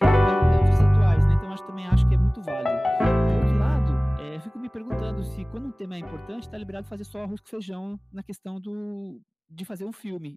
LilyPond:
<<
  \new Staff \with { instrumentName = "Grand piano" } { \time 4/4 \key g \major \tempo 4 = 80 << { r2. r16 d''16 e''16 fis''16~ | fis''16 r2. r8. | r1 | } \\ { <g d' fis' a' b'>1 | <a e' g' c''>2~ <a e' g' c''>8 <a e' g' c''>4. | <g d' fis' b'>1 | } >> }
  \new Staff \with { instrumentName = "Fingered electric bass" } { \clef bass \time 4/4 \key g \major g,,16 r16 e,,16 fis,,16 g,,8 g,,16 r8. b,,8 r4 | a,,8 c,4 r4 b,,8 a,,8 r8 | g,,16 r16 e,,16 fis,,16 g,,8 g,,16 r8. b,,8 r4 | }
>>